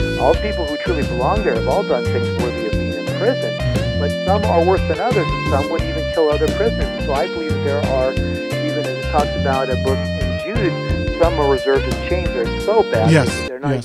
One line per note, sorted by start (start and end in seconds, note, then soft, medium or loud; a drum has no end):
0.00 0.17 A1 medium
0.00 0.29 E3 medium
0.00 0.29 F#3 medium
0.00 0.29 A3 medium
0.00 0.30 C#4 medium
0.00 0.37 B4 medium
0.00 muted clean electric guitar stroke soft
0.00 kick medium
0.00 snare soft
0.00 open hi-hat medium
0.17 0.33 B1 medium
0.17 muted clean electric guitar stroke soft
0.34 0.65 C2 medium
0.34 0.52 D#3 medium
0.34 0.52 A#3 medium
0.34 0.52 D4 medium
0.34 0.51 F4 medium
0.34 0.87 D5 medium
0.34 kick medium
0.34 closed hi-hat medium
0.34 muted conga soft
0.52 muted clean electric guitar stroke soft
0.52 closed hi-hat soft
0.68 muted clean electric guitar stroke soft
0.68 muted fretless electric bass stroke soft
0.68 closed hi-hat soft
0.86 1.18 C2 medium
0.86 1.02 A#3 soft
0.86 1.02 D4 soft
0.86 1.02 F4 medium
0.86 1.51 C5 medium
0.86 snare soft
0.86 closed hi-hat soft
1.01 1.36 D#3 medium
1.01 1.34 F3 medium
1.01 1.35 A#3 medium
1.01 1.35 D4 medium
1.01 muted clean electric guitar stroke soft
1.01 snare medium
1.01 closed hi-hat medium
1.01 high conga medium
1.21 1.36 D2 medium
1.21 closed hi-hat soft
1.35 1.58 D#3 medium
1.35 2.28 F3 medium
1.35 2.28 G3 medium
1.35 2.28 A#3 medium
1.35 1.58 A#3 medium
1.35 2.29 D4 medium
1.35 1.58 D4 medium
1.35 1.59 G4 medium
1.35 kick medium
1.35 closed hi-hat medium
1.55 1.70 A#1 medium
1.55 2.36 A#4 medium
1.55 closed hi-hat soft
1.71 closed hi-hat medium
1.71 muted conga soft
1.89 muted clean electric guitar stroke soft
1.89 muted fretless electric bass stroke soft
2.05 2.40 G2 medium
2.05 2.23 D#3 medium
2.05 2.22 A#3 medium
2.05 2.22 D4 medium
2.05 2.22 G4 medium
2.05 closed hi-hat medium
2.05 muted conga soft
2.23 muted clean electric guitar stroke soft
2.23 snare soft
2.23 closed hi-hat soft
2.37 2.56 D#2 medium
2.37 2.60 D#3 medium
2.37 2.69 F3 medium
2.37 2.69 G3 medium
2.37 2.69 A#3 medium
2.37 2.60 A#3 medium
2.37 2.70 D4 medium
2.37 2.60 D4 medium
2.37 2.60 G4 medium
2.37 3.10 C5 medium
2.37 snare medium
2.37 closed hi-hat medium
2.37 high conga soft
2.58 closed hi-hat soft
2.72 2.89 F2 medium
2.72 3.64 F3 medium
2.72 3.65 A3 medium
2.72 3.65 C4 medium
2.72 3.65 D4 medium
2.72 muted clean electric guitar stroke soft
2.72 kick medium
2.72 closed hi-hat medium
2.90 muted clean electric guitar stroke soft
2.90 closed hi-hat soft
3.06 3.56 C3 medium
3.06 3.25 F3 medium
3.06 3.24 A3 medium
3.06 3.24 C4 medium
3.06 3.24 F4 medium
3.06 3.56 D5 medium
3.06 closed hi-hat medium
3.06 muted conga soft
3.25 muted clean electric guitar stroke soft
3.25 closed hi-hat soft
3.41 muted clean electric guitar stroke soft
3.41 closed hi-hat soft
3.59 3.90 C2 medium
3.59 3.74 A3 soft
3.59 3.74 C4 soft
3.59 3.74 F4 soft
3.59 3.75 D#5 medium
3.59 closed hi-hat soft
3.74 4.43 F3 medium
3.74 4.43 A3 medium
3.74 4.43 C4 medium
3.74 4.44 F4 medium
3.74 4.35 D5 medium
3.74 snare medium
3.74 closed hi-hat medium
3.74 high conga medium
3.94 4.08 F2 medium
4.10 closed hi-hat medium
4.27 4.42 F2 medium
4.27 muted clean electric guitar stroke soft
4.27 closed hi-hat soft
4.37 4.43 D5 medium
4.43 4.74 F2 medium
4.43 4.61 D#3 medium
4.43 4.60 A3 medium
4.43 4.60 D4 medium
4.43 4.59 G4 medium
4.43 4.95 C5 medium
4.43 closed hi-hat medium
4.43 muted conga soft
4.61 muted clean electric guitar stroke soft
4.61 closed hi-hat soft
4.77 4.93 F2 medium
4.77 4.95 D#3 medium
4.77 4.95 A3 medium
4.77 4.94 D4 medium
4.77 4.94 G4 medium
4.77 kick medium
4.77 closed hi-hat medium
4.95 5.12 A4 medium
4.95 muted clean electric guitar stroke soft
4.95 muted fretless electric bass stroke soft
4.95 closed hi-hat soft
5.11 5.47 D3 medium
5.11 5.32 D#3 medium
5.11 5.42 G3 medium
5.11 5.33 A3 medium
5.11 5.42 A3 medium
5.11 5.33 D4 medium
5.11 5.42 D4 medium
5.11 5.43 F4 medium
5.11 5.33 G4 medium
5.11 5.80 C5 medium
5.11 snare loud
5.11 closed hi-hat medium
5.11 high conga medium
5.29 kick medium
5.29 closed hi-hat soft
5.45 5.62 F2 medium
5.45 5.79 G3 medium
5.45 5.79 A3 medium
5.45 5.80 D4 medium
5.45 5.80 D#4 medium
5.45 muted clean electric guitar stroke soft
5.45 open hi-hat medium
5.45 muted conga soft
5.45 low conga medium
5.63 muted clean electric guitar stroke soft
5.63 muted fretless electric bass stroke soft
5.63 closed hi-hat soft
5.78 6.10 C2 medium
5.78 5.97 D#3 medium
5.78 5.96 A#3 medium
5.78 5.96 D4 medium
5.78 5.96 F4 medium
5.78 6.28 D5 medium
5.78 kick medium
5.78 closed hi-hat medium
5.78 muted conga soft
5.97 muted clean electric guitar stroke soft
5.97 closed hi-hat soft
6.12 muted clean electric guitar stroke soft
6.12 closed hi-hat soft
6.30 6.62 C2 medium
6.30 6.45 A#3 soft
6.30 6.46 D4 soft
6.30 6.46 F4 soft
6.30 6.48 D#5 medium
6.30 closed hi-hat soft
6.46 6.81 F3 medium
6.46 6.80 A#3 medium
6.46 6.81 D4 medium
6.46 6.82 D#4 medium
6.46 6.99 D5 medium
6.46 muted clean electric guitar stroke soft
6.46 snare medium
6.46 closed hi-hat medium
6.46 high conga medium
6.66 6.80 A#1 medium
6.66 closed hi-hat soft
6.80 7.02 D#3 medium
6.80 7.73 G3 medium
6.80 7.02 A#3 medium
6.80 7.73 A#3 medium
6.80 7.02 D4 medium
6.80 7.73 D4 medium
6.80 7.74 F4 medium
6.80 7.02 G4 medium
6.80 kick medium
6.80 closed hi-hat medium
6.99 7.14 A#1 medium
6.99 7.16 C5 medium
6.99 closed hi-hat soft
7.15 7.85 A#4 medium
7.15 closed hi-hat medium
7.15 muted conga soft
7.33 muted clean electric guitar stroke soft
7.33 muted fretless electric bass stroke soft
7.49 7.86 G2 medium
7.49 7.67 D#3 soft
7.49 7.66 A#3 soft
7.49 7.66 D4 medium
7.49 7.66 G4 medium
7.49 closed hi-hat soft
7.49 muted conga soft
7.49 high conga medium
7.67 muted clean electric guitar stroke soft
7.67 snare soft
7.67 closed hi-hat soft
7.83 8.00 C2 medium
7.83 8.04 D#3 medium
7.83 8.14 G3 medium
7.83 8.05 A#3 medium
7.83 8.14 A#3 medium
7.83 8.05 D4 medium
7.83 8.14 D4 medium
7.83 8.14 F4 medium
7.83 8.05 G4 medium
7.83 8.53 C5 medium
7.83 snare medium
7.83 closed hi-hat medium
7.83 high conga medium
8.01 closed hi-hat soft
8.16 8.33 F2 medium
8.16 9.09 A3 medium
8.16 9.09 C4 medium
8.16 9.09 D4 medium
8.16 9.09 F4 medium
8.16 muted clean electric guitar stroke soft
8.16 kick medium
8.16 closed hi-hat medium
8.16 muted conga soft
8.34 muted clean electric guitar stroke soft
8.34 closed hi-hat soft
8.50 8.99 C3 medium
8.50 8.69 A3 medium
8.50 8.68 C4 medium
8.50 8.67 F4 medium
8.50 8.84 D5 medium
8.50 closed hi-hat medium
8.50 muted conga soft
8.68 muted clean electric guitar stroke soft
8.68 closed hi-hat soft
8.84 9.19 C5 medium
8.84 muted clean electric guitar stroke soft
8.84 closed hi-hat medium
9.02 9.34 C2 medium
9.02 9.17 C4 soft
9.02 9.18 F4 soft
9.02 closed hi-hat soft
9.18 9.88 D3 medium
9.18 9.87 A3 medium
9.18 9.87 C4 medium
9.18 9.88 G4 medium
9.18 9.53 D5 medium
9.18 muted clean electric guitar stroke soft
9.18 snare medium
9.18 closed hi-hat medium
9.18 high conga medium
9.37 9.52 F2 medium
9.53 10.56 D#5 medium
9.53 snare soft
9.53 closed hi-hat medium
9.71 9.86 F2 medium
9.71 muted clean electric guitar stroke soft
9.71 closed hi-hat soft
9.87 10.19 F2 loud
9.87 10.05 D#3 medium
9.87 10.04 A3 medium
9.87 10.04 D4 medium
9.87 10.04 G4 medium
9.87 closed hi-hat medium
9.87 muted conga soft
10.05 muted clean electric guitar stroke soft
10.05 closed hi-hat soft
10.21 10.38 F2 medium
10.21 10.39 D#3 medium
10.21 10.38 A3 medium
10.21 10.38 D4 medium
10.21 10.38 G4 medium
10.21 kick medium
10.21 closed hi-hat medium
10.39 muted clean electric guitar stroke soft
10.39 closed hi-hat soft
10.54 10.91 D3 medium
10.54 10.76 D#3 medium
10.54 10.85 A3 medium
10.54 10.77 A3 medium
10.54 10.86 D4 medium
10.54 10.77 D4 medium
10.54 10.86 F4 medium
10.54 10.86 G4 medium
10.54 10.77 G4 medium
10.54 11.24 C5 medium
10.54 kick medium
10.54 high conga medium
10.89 11.06 F2 medium
10.89 11.23 A3 medium
10.89 11.23 D4 medium
10.89 11.24 D#4 medium
10.89 11.24 F4 medium
10.89 muted clean electric guitar stroke soft
10.89 kick medium
10.89 muted conga soft
10.89 low conga medium
11.07 muted clean electric guitar stroke soft
11.07 kick medium
11.23 11.54 C2 medium
11.23 11.41 D#3 medium
11.23 11.41 A#3 medium
11.23 11.41 D4 medium
11.23 11.40 F4 medium
11.23 11.75 D5 medium
11.23 kick loud
11.23 closed hi-hat medium
11.23 muted conga soft
11.41 muted clean electric guitar stroke soft
11.41 closed hi-hat soft
11.57 muted clean electric guitar stroke soft
11.57 closed hi-hat medium
11.75 12.07 C2 medium
11.75 11.90 A#3 soft
11.75 11.90 D4 soft
11.75 11.90 F4 soft
11.75 12.40 C5 medium
11.75 closed hi-hat soft
11.91 12.24 A#3 medium
11.91 12.24 D4 medium
11.91 12.26 D#4 medium
11.91 12.25 F4 medium
11.91 muted clean electric guitar stroke soft
11.91 snare medium
11.91 closed hi-hat medium
11.91 high conga medium
12.10 12.24 D2 medium
12.10 closed hi-hat soft
12.24 12.47 D#3 medium
12.24 13.17 G3 medium
12.24 13.18 A#3 medium
12.24 12.47 A#3 medium
12.24 13.18 D4 medium
12.24 12.47 D4 medium
12.24 13.18 F4 medium
12.24 12.47 G4 medium
12.24 kick medium
12.24 closed hi-hat medium
12.44 12.59 A#1 medium
12.44 13.29 A#4 medium
12.44 closed hi-hat soft
12.60 closed hi-hat medium
12.60 muted conga soft
12.78 muted clean electric guitar stroke soft
12.78 muted fretless electric bass stroke soft
12.94 13.28 G2 medium
12.94 13.12 D#3 medium
12.94 13.11 A#3 medium
12.94 13.11 D4 medium
12.94 13.11 G4 medium
12.94 closed hi-hat medium
12.94 muted conga soft
12.94 high conga medium
13.11 muted clean electric guitar stroke soft
13.11 snare soft
13.11 closed hi-hat soft
13.27 13.44 D#2 medium
13.27 13.48 D#3 medium
13.27 13.48 G3 medium
13.27 13.48 A#3 medium
13.27 13.48 D4 medium
13.27 13.48 F4 medium
13.27 13.48 G4 medium
13.27 13.48 C5 medium
13.27 snare medium
13.27 closed hi-hat medium
13.27 high conga medium
13.45 closed hi-hat soft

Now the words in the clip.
All the people who truly belong there have all done things worthy of being in prison, mm-hmm. but some are worse than others, and some would even kill other prisoners. And so I believe that there are, even as it talks about a book in Jude, some are reserved in chains. They're so bad Yes, they, they're not yes.